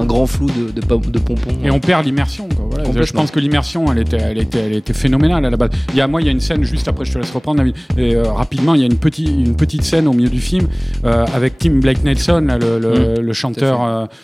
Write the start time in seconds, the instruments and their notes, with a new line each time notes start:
Already playing: analog synth bass F1
0.02 closed hi-hat
0.15 closed hi-hat
0.34 kick, closed hi-hat
0.48 snare, closed hi-hat
0.68 analog synth bass G#1, closed hi-hat
0.82 analog synth bass G#1, kick, closed hi-hat
1.03 closed hi-hat
1.16 analog synth bass A#1, kick, closed hi-hat
1.36 snare, closed hi-hat
1.49 analog synth bass C2, kick, closed hi-hat
1.71 closed hi-hat
1.83 snare, closed hi-hat
2.03 closed hi-hat
2.17 kick, closed hi-hat
2.37 closed hi-hat
2.51 analog synth bass F1, kick, closed hi-hat
2.71 closed hi-hat
2.85 closed hi-hat
3.03 closed hi-hat
3.18 snare, closed hi-hat
3.38 closed hi-hat
3.51 kick, closed hi-hat
3.73 closed hi-hat
3.86 analog synth bass D#2, closed hi-hat
4.06 closed hi-hat
4.19 closed hi-hat
4.39 analog synth bass C2, kick, closed hi-hat
4.52 snare, closed hi-hat
4.73 closed hi-hat
4.87 analog synth bass E1, closed hi-hat
5.07 closed hi-hat
5.20 analog synth bass F1, kick
5.74 kick
5.88 snare
6.08 analog synth bass G#1
6.22 analog synth bass G#1, kick
6.56 analog synth bass A#1, kick
6.76 snare
6.89 analog synth bass C2, kick
7.23 snare
7.57 kick
7.90 analog synth bass F1, kick, closed hi-hat
8.11 closed hi-hat
8.24 closed hi-hat
8.43 closed hi-hat
8.57 snare, closed hi-hat
8.77 closed hi-hat
8.91 kick, closed hi-hat
9.12 closed hi-hat
9.25 analog synth bass D#2, closed hi-hat
9.46 closed hi-hat
9.59 closed hi-hat
9.79 analog synth bass C2, kick, closed hi-hat
9.92 snare, closed hi-hat
10.13 closed hi-hat
10.26 analog synth bass E1, closed hi-hat
10.46 closed hi-hat
10.60 analog synth bass F1, kick, closed hi-hat
10.80 closed hi-hat
10.94 closed hi-hat
11.12 kick, closed hi-hat
11.27 snare, closed hi-hat
11.47 analog synth bass G#1, closed hi-hat
11.60 analog synth bass G#1, kick, closed hi-hat
11.82 closed hi-hat
11.95 analog synth bass A#1, kick, closed hi-hat
12.15 snare, closed hi-hat
12.28 analog synth bass C2, kick, closed hi-hat
12.50 closed hi-hat
12.61 snare, closed hi-hat
12.82 closed hi-hat
12.96 kick, closed hi-hat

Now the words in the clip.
un grand flou de, de, de pompons. et on perd l'immersion quoi voilà. je pense que l'immersion narration, elle était, elle était, elle était phénoménale à la base. Il y a, moi, il y a une scène juste après, je te laisse reprendre. Et, euh, rapidement, il y a une petite, une petite scène au milieu du film euh, avec Tim Blake Nelson, là, le, le, le chanteur